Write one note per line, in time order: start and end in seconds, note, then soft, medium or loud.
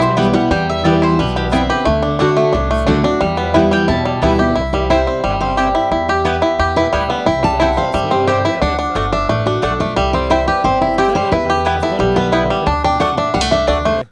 0.00 0.32 B1 medium
0.00 0.47 B2 medium
0.00 0.34 G3 medium
0.00 0.14 B3 medium
0.00 0.47 E4 medium
0.00 0.31 G4 medium
0.00 0.17 C5 medium
0.16 0.33 E3 medium
0.16 0.33 G3 medium
0.16 0.26 B3 medium
0.16 0.64 B3 medium
0.16 0.33 B3 medium
0.16 0.26 E4 medium
0.16 0.32 E4 medium
0.16 0.26 B4 medium
0.16 0.34 D5 medium
0.16 0.26 G5 medium
0.33 0.50 G3 medium
0.33 0.51 B3 medium
0.33 0.50 E4 medium
0.33 0.50 F#5 medium
0.50 0.99 E2 medium
0.50 1.15 E2 medium
0.50 0.84 G3 medium
0.50 0.68 G5 medium
0.70 0.85 E5 medium
0.84 1.16 E3 medium
0.84 1.17 G3 loud
0.84 1.18 G3 medium
0.84 0.94 B3 medium
0.84 1.17 B3 medium
0.84 0.94 E4 medium
0.84 1.17 E4 loud
0.84 0.94 B4 medium
0.84 1.02 D5 medium
0.84 0.94 G5 medium
1.02 1.49 E4 medium
1.02 1.19 C5 medium
1.18 1.67 B1 medium
1.18 1.51 B2 medium
1.18 1.66 G3 medium
1.18 1.36 B4 medium
1.36 1.83 B3 medium
1.36 1.46 G4 medium
1.52 1.61 B3 medium
1.52 1.85 C4 medium
1.52 1.61 E4 medium
1.52 1.86 E4 medium
1.52 1.62 B4 medium
1.52 1.69 E5 medium
1.52 1.62 G5 medium
1.70 1.86 G4 medium
1.70 1.86 B4 medium
1.85 2.34 D2 medium
1.85 2.19 D3 medium
1.85 2.33 A3 medium
2.03 2.18 D4 medium
2.19 2.52 D3 medium
2.19 2.29 A3 medium
2.19 2.52 A3 medium
2.19 2.51 D4 medium
2.19 2.53 D4 medium
2.19 2.29 F#4 medium
2.19 2.53 F#4 loud
2.19 2.29 D5 medium
2.19 2.29 F#5 loud
2.37 2.69 A3 medium
2.53 2.82 C2 medium
2.53 3.18 A2 medium
2.53 2.85 D4 medium
2.71 3.18 A3 medium
2.87 3.16 D2 medium
2.87 3.04 D3 medium
2.87 2.96 A3 medium
2.87 3.04 A3 loud
2.87 3.03 D4 medium
2.87 3.04 D4 medium
2.87 2.96 F#4 medium
2.87 3.02 F#4 loud
2.87 2.97 D5 medium
2.87 2.97 F#5 medium
3.03 3.21 D4 medium
3.03 3.20 F#4 medium
3.20 3.85 E2 medium
3.20 3.70 E2 medium
3.20 3.68 G3 medium
3.37 3.85 B3 medium
3.54 3.87 E3 medium
3.54 3.87 G3 medium
3.54 3.64 B3 medium
3.54 3.87 B3 medium
3.54 3.87 E4 medium
3.54 3.64 E4 medium
3.54 3.88 E4 medium
3.54 3.64 B4 medium
3.54 3.64 G5 medium
3.71 4.04 G3 medium
3.71 3.88 G5 loud
3.88 4.17 E2 medium
3.88 4.53 B2 medium
3.88 4.21 E4 medium
3.88 4.36 A5 medium
4.05 4.53 G3 medium
4.22 4.51 D2 medium
4.22 4.39 E3 medium
4.22 4.39 G3 medium
4.22 4.31 B3 medium
4.22 4.39 B3 medium
4.22 4.32 E4 medium
4.22 4.54 E4 medium
4.22 4.38 E4 loud
4.22 4.32 B4 medium
4.22 4.32 G5 medium
4.39 4.56 B3 medium
4.39 4.56 E4 medium
4.39 4.56 G4 medium
4.56 5.05 C2 medium
4.56 4.90 E4 medium
4.73 5.23 G3 medium
4.73 4.89 G4 medium
4.90 4.99 C4 medium
4.90 5.74 E4 medium
4.90 4.99 E4 medium
4.90 5.37 C5 medium
4.90 5.00 C5 medium
4.90 5.00 G5 medium
5.07 5.40 C4 medium
5.24 5.72 G1 medium
5.24 6.64 G3 medium
5.40 5.88 C4 medium
5.40 5.57 C5 loud
5.57 5.67 C4 medium
5.57 5.67 E4 medium
5.57 6.09 G4 medium
5.57 5.67 C5 medium
5.57 5.68 G5 medium
5.75 5.91 E4 medium
5.91 6.40 E2 medium
5.91 6.42 E4 medium
6.08 6.25 G4 medium
6.08 6.59 G4 medium
6.25 6.34 B3 medium
6.25 6.73 B3 medium
6.25 6.35 E4 medium
6.25 6.72 B4 medium
6.25 6.35 B4 medium
6.25 6.35 G5 loud
6.42 6.76 E4 medium
6.59 6.88 E2 medium
6.59 7.07 G4 medium
6.76 7.24 E4 medium
6.76 6.86 B4 loud
6.92 7.22 D2 medium
6.92 7.27 G3 medium
6.92 7.02 B3 medium
6.92 7.02 E4 medium
6.92 7.02 B4 medium
6.92 7.03 G5 medium
7.10 7.27 B3 medium
7.26 7.75 C2 medium
7.26 7.58 E4 medium
7.26 7.43 G5 medium
7.43 7.90 G3 medium
7.43 7.60 A5 loud
7.60 7.70 C4 medium
7.60 8.08 E4 medium
7.60 7.70 E4 medium
7.60 7.70 C5 medium
7.60 7.77 F#5 medium
7.60 7.70 G5 loud
7.77 8.10 C4 medium
7.77 7.94 F5 loud
7.94 8.43 G2 medium
7.94 8.42 G3 medium
7.94 8.11 E5 medium
8.11 8.58 C4 medium
8.11 8.28 G4 medium
8.27 8.37 C4 medium
8.27 8.37 E4 medium
8.27 8.62 G4 medium
8.27 8.44 C5 medium
8.27 8.38 C5 medium
8.27 8.38 G5 medium
8.45 8.61 E4 medium
8.45 8.61 E5 medium
8.61 8.86 D2 medium
8.61 8.77 D4 medium
8.61 9.09 F#5 loud
8.79 8.95 D4 medium
8.95 9.24 G1 medium
8.95 9.05 A3 medium
8.95 9.11 D4 medium
8.95 9.05 F#4 medium
8.95 9.05 D5 medium
8.95 9.05 F#5 medium
9.12 9.46 D4 medium
9.12 9.29 E5 loud
9.28 9.58 A1 medium
9.28 9.77 A3 medium
9.28 9.46 D5 medium
9.46 9.62 D4 medium
9.46 9.62 F#4 medium
9.62 9.92 B1 medium
9.62 9.72 A3 medium
9.62 9.97 D4 medium
9.62 9.72 F#4 medium
9.62 9.80 A4 medium
9.62 9.73 D5 medium
9.62 9.73 F#5 medium
9.80 9.96 A3 medium
9.80 9.96 D5 loud
9.97 10.45 C2 medium
9.97 11.15 G3 medium
9.97 10.13 E5 loud
10.13 10.61 C4 medium
10.13 10.30 D5 loud
10.30 10.39 C4 medium
10.30 10.40 E4 medium
10.30 10.78 E4 medium
10.30 10.47 C5 medium
10.30 10.40 C5 medium
10.30 10.40 G5 medium
10.48 10.95 G4 medium
10.48 10.64 B4 medium
10.64 11.13 G1 medium
10.64 11.12 C4 medium
10.64 10.81 C5 loud
10.81 10.97 E4 medium
10.81 11.29 E4 medium
10.98 11.07 C4 medium
10.98 11.07 E4 medium
10.98 11.15 G4 medium
10.98 11.32 G4 medium
10.98 11.08 C5 medium
10.98 11.08 G5 medium
11.15 11.32 G3 medium
11.15 11.31 C5 loud
11.31 11.80 E2 medium
11.31 11.80 E4 medium
11.31 11.79 B4 medium
11.50 11.96 G4 medium
11.65 11.74 B3 medium
11.65 12.14 B3 medium
11.65 11.75 E4 medium
11.65 11.75 B4 medium
11.65 11.75 G5 medium
11.83 12.30 E4 medium
11.83 11.99 A4 medium
11.99 12.48 B1 medium
11.99 12.47 G3 medium
11.99 12.16 G4 medium
12.16 12.64 B3 medium
12.16 12.26 B4 loud
12.32 12.42 B3 medium
12.32 12.66 E4 medium
12.32 12.42 E4 medium
12.32 12.42 B4 medium
12.32 12.42 G5 medium
12.50 12.67 G3 medium
12.66 13.15 D2 medium
12.66 12.83 D4 medium
12.66 12.83 A5 medium
12.84 13.00 D4 medium
12.84 13.00 G5 loud
13.00 13.09 A3 medium
13.00 13.17 D4 medium
13.00 13.10 F#4 medium
13.00 13.10 D5 medium
13.00 13.17 F#5 loud
13.00 13.10 F#5 medium
13.17 13.50 D4 medium
13.17 13.34 E5 loud
13.34 13.63 C2 medium
13.34 13.41 G3 medium
13.34 13.51 F#5 loud
13.41 13.68 A3 medium
13.51 13.67 D4 medium
13.51 13.68 E5 loud
13.67 13.97 D2 medium
13.67 13.77 A3 medium
13.67 14.02 D4 medium
13.67 13.77 F#4 medium
13.67 13.85 D5 medium
13.67 13.77 D5 medium
13.67 13.77 F#5 medium
13.85 14.01 A3 medium
13.85 14.02 C5 loud